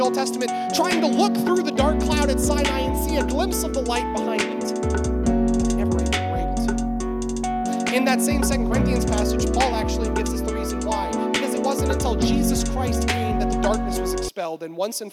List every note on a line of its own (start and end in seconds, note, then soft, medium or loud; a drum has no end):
0.00 0.67 F#3 loud
0.00 0.69 A#3 loud
0.00 0.90 A#3 medium
0.00 0.71 C#4 loud
0.00 0.72 F#4 loud
0.00 0.47 F#5 loud
0.05 1.34 F#4 loud
0.05 closed hi-hat medium
0.26 closed hi-hat medium
0.26 open hi-hat medium
0.34 closed hi-hat medium
0.41 closed hi-hat medium
0.48 1.78 F#5 medium
0.48 closed hi-hat medium
0.67 0.99 F#3 medium
0.67 1.00 A#3 medium
0.67 1.01 C#4 medium
0.67 closed hi-hat medium
0.72 1.02 F#4 loud
0.77 closed hi-hat medium
0.84 closed hi-hat medium
0.92 1.79 A#3 medium
0.92 cross-stick medium
0.92 clap loud
0.92 closed hi-hat medium
1.10 1.57 F#3 medium
1.10 1.58 A#3 medium
1.10 1.59 C#4 medium
1.10 closed hi-hat medium
1.15 1.60 F#4 medium
1.35 1.79 F#4 medium
1.47 cross-stick medium
1.56 closed hi-hat medium
1.76 2.10 B1 loud
1.76 2.00 A3 loud
1.76 2.01 B3 loud
1.76 3.08 B3 medium
1.76 2.02 D4 loud
1.76 closed hi-hat medium
1.81 2.03 F#4 loud
2.00 closed hi-hat soft
2.06 2.33 A3 medium
2.06 closed hi-hat medium
2.11 2.42 B1 loud
2.11 2.34 B3 medium
2.11 2.35 D4 medium
2.11 2.36 F#4 loud
2.11 closed hi-hat medium
2.17 closed hi-hat medium
2.22 closed hi-hat medium
2.41 2.85 B1 loud
2.41 3.04 A3 medium
2.41 3.04 B3 medium
2.41 3.05 D4 medium
2.41 closed hi-hat soft
2.46 3.06 E4 loud
2.51 closed hi-hat medium
2.58 closed hi-hat medium
2.65 3.95 A5 loud
2.65 cross-stick medium
2.65 clap loud
2.65 closed hi-hat medium
2.87 4.14 B1 loud
3.09 4.38 B3 medium
3.09 closed hi-hat medium
3.21 cross-stick medium
3.21 closed hi-hat medium
3.30 closed hi-hat medium
3.52 4.82 A4 loud
3.52 closed hi-hat medium
3.74 closed hi-hat medium
3.74 open hi-hat medium
3.86 closed hi-hat medium
3.96 5.26 A5 loud
3.96 closed hi-hat medium
4.15 4.47 A3 medium
4.15 4.48 B3 medium
4.15 4.49 D4 medium
4.15 closed hi-hat medium
4.20 4.50 F#4 loud
4.39 5.26 B3 medium
4.39 cross-stick medium
4.39 clap loud
4.39 closed hi-hat medium
4.58 5.06 A3 medium
4.58 5.06 B3 medium
4.58 5.07 D4 medium
4.58 closed hi-hat medium
4.64 5.08 F#4 medium
4.68 closed hi-hat medium
4.76 closed hi-hat medium
4.83 5.04 D2 loud
4.83 5.26 A4 medium
4.83 closed hi-hat soft
4.90 closed hi-hat soft
4.94 cross-stick medium
4.94 closed hi-hat medium
5.04 5.25 B1 loud
5.04 closed hi-hat medium
5.23 5.58 F#1 loud
5.23 5.48 F#3 loud
5.23 5.49 A#3 loud
5.23 6.56 A#3 loud
5.23 5.50 C#4 loud
5.23 closed hi-hat medium
5.29 5.51 F#4 loud
5.48 closed hi-hat soft
5.54 5.81 F#3 medium
5.54 closed hi-hat medium
5.59 5.83 F#1 loud
5.59 5.82 A#3 medium
5.59 5.83 C#4 medium
5.59 5.84 F#4 loud
5.59 closed hi-hat medium
5.65 closed hi-hat medium
5.70 closed hi-hat medium
5.81 5.91 F#2 loud
5.89 6.15 C#2 loud
5.89 6.52 F#3 medium
5.89 6.52 A#3 medium
5.89 6.53 C#4 medium
5.89 closed hi-hat soft
5.94 6.54 F#4 loud
5.99 closed hi-hat medium
6.06 closed hi-hat medium
6.13 6.34 F#2 loud
6.13 7.42 F#5 loud
6.13 cross-stick medium
6.13 clap loud
6.13 closed hi-hat medium
6.35 7.61 F#1 loud
6.57 7.86 A#3 medium
6.57 closed hi-hat medium
6.68 cross-stick medium
6.68 closed hi-hat medium
6.78 closed hi-hat medium
7.00 8.30 F#4 loud
7.00 closed hi-hat medium
7.22 closed hi-hat medium
7.22 open hi-hat medium
7.29 closed hi-hat medium
7.36 closed hi-hat medium
7.44 8.74 F#5 medium
7.44 closed hi-hat medium
7.63 7.95 F#3 medium
7.63 7.96 A#3 medium
7.63 7.97 C#4 medium
7.63 closed hi-hat medium
7.68 7.98 F#4 loud
7.73 closed hi-hat medium
7.80 closed hi-hat medium
7.87 8.74 A#3 medium
7.87 cross-stick medium
7.87 clap loud
7.87 closed hi-hat medium
8.05 8.53 F#3 medium
8.05 8.54 A#3 medium
8.05 8.55 C#4 medium
8.05 closed hi-hat medium
8.11 8.56 F#4 medium
8.31 8.52 A#1 loud
8.31 8.74 F#4 medium
8.42 cross-stick medium
8.52 8.73 F#1 loud
8.52 closed hi-hat medium
8.71 9.06 B1 loud
8.71 9.15 D2 medium
8.71 9.15 B2 loud
8.71 9.15 F#3 loud
8.71 8.96 A3 loud
8.71 8.96 B3 loud
8.71 12.18 B3 medium
8.71 10.04 B3 loud
8.71 8.97 D4 loud
8.71 12.19 A4 medium
8.71 12.18 D5 medium
8.71 closed hi-hat medium
8.77 8.98 F#4 loud
8.96 closed hi-hat soft
9.02 9.29 A3 medium
9.02 closed hi-hat medium
9.07 9.38 B1 loud
9.07 9.30 B3 medium
9.07 9.31 D4 medium
9.07 9.32 F#4 loud
9.07 closed hi-hat medium
9.13 closed hi-hat medium
9.18 closed hi-hat medium
9.37 9.81 B1 loud
9.37 9.99 A3 medium
9.37 10.00 B3 medium
9.37 10.01 D4 medium
9.37 closed hi-hat soft
9.42 10.02 E4 loud
9.47 closed hi-hat medium
9.54 closed hi-hat medium
9.61 10.90 A5 loud
9.61 cross-stick medium
9.61 clap loud
9.61 closed hi-hat medium
9.83 11.09 B1 loud
10.05 11.34 B3 medium
10.05 closed hi-hat medium
10.16 cross-stick medium
10.16 closed hi-hat medium
10.26 closed hi-hat medium
10.48 11.77 A4 loud
10.48 closed hi-hat medium
10.70 closed hi-hat medium
10.70 open hi-hat medium
10.81 closed hi-hat medium
10.91 12.22 A5 loud
10.91 closed hi-hat medium
11.11 11.43 A3 medium
11.11 11.44 B3 medium
11.11 11.45 D4 medium
11.11 closed hi-hat medium
11.16 11.46 F#4 loud
11.35 12.22 B3 medium
11.35 cross-stick medium
11.35 clap loud
11.35 closed hi-hat medium
11.54 12.01 A3 medium
11.54 12.02 B3 medium
11.54 12.03 D4 medium
11.54 closed hi-hat medium
11.59 12.04 F#4 medium
11.64 closed hi-hat medium
11.71 closed hi-hat medium
11.78 11.99 D2 loud
11.78 12.22 A4 medium
11.78 closed hi-hat medium
11.86 closed hi-hat medium
11.90 cross-stick medium
11.90 closed hi-hat medium
12.00 12.21 B1 loud
12.00 closed hi-hat medium
12.19 12.54 F#1 loud
12.19 12.63 C#2 loud
12.19 12.63 A#2 loud
12.19 12.43 F#3 loud
12.19 12.63 F#3 loud
12.19 12.44 A#3 loud
12.19 13.51 A#3 loud
12.19 14.28 A#3 medium
12.19 12.45 C#4 loud
12.19 14.28 F#4 medium
12.19 14.28 C#5 medium
12.19 closed hi-hat medium
12.25 12.46 F#4 loud
12.44 closed hi-hat soft
12.49 12.77 F#3 medium
12.49 closed hi-hat medium
12.55 12.78 F#1 loud
12.55 12.78 A#3 medium
12.55 12.79 C#4 medium
12.55 12.80 F#4 loud
12.55 closed hi-hat medium
12.60 closed hi-hat medium
12.66 closed hi-hat loud
12.77 12.87 F#2 loud
12.85 13.10 C#2 loud
12.85 13.47 F#3 medium
12.85 13.48 A#3 medium
12.85 13.49 C#4 medium
12.85 closed hi-hat soft
12.90 13.50 F#4 loud
12.94 closed hi-hat medium
13.02 closed hi-hat medium
13.09 13.30 F#2 loud
13.09 14.28 F#5 loud
13.09 cross-stick medium
13.09 clap loud
13.09 closed hi-hat medium
13.31 14.28 F#1 loud
13.52 14.28 A#3 medium
13.52 closed hi-hat medium
13.64 cross-stick medium
13.64 closed hi-hat medium
13.74 closed hi-hat medium
13.96 14.28 F#4 loud
13.96 closed hi-hat medium
14.18 closed hi-hat medium
14.18 open hi-hat medium
14.25 closed hi-hat medium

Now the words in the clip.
Old Testament, trying to look through the dark cloud at Sinai and see a glimpse of the light behind it. But they never were able, were able to. In that same Second Corinthians passage, Paul actually gives us the reason why. Because it wasn't until Jesus Christ came that the darkness was expelled, and once and